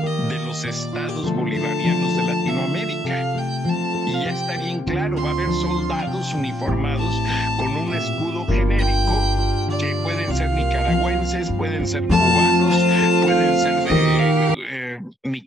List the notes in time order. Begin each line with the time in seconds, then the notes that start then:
Already playing: D#3 D#4
0.03 A#3 G4 D#5
0.34 G4
0.64 A#2 D5
0.93 F4
1.08 G4
1.23 D3 F3 A3 D4 A4
1.54 A3 A5
1.84 F3 D4
2.15 A4
2.45 D3 E5
2.75 D4
3.04 C3 A4
3.08 F5
3.35 A3 G5
3.64 F3 C4
3.69 A5
3.94 A4
4.14 F5
4.25 C3 G4
4.29 G5
4.56 A#3
4.86 D2 D3 F4
5.17 C4 C6
5.46 F3 D4
5.78 F4
6.01 F5
6.06 C3 G5
6.38 A#2
6.66 A1 A2 C4 E4 G4
6.98 E4 A5
7.29 C4 G4
7.58 G4
7.88 A#2 E5
8.17 A2
8.48 G1 G2 G3 A#3 D4 F4
8.77 A#3 G5
9.07 G3 D4
9.38 F4
9.67 D3 D5
9.98 D4
10.27 C2 C3 F4 F5
10.58 A#3
10.88 F3 C4
11.18 F4
11.47 G2
11.80 F2 C4
12.09 F2 F3 A3 C4 F4 A4 A5
12.39 F3 A4
12.69 C4 C5 A5
13.02 A4
13.28 A3 F5
13.62 C4
13.85 F#4 D#5
13.90 D#2 D#3 D#4 G4 A#4
14.18 F5
14.49 A#4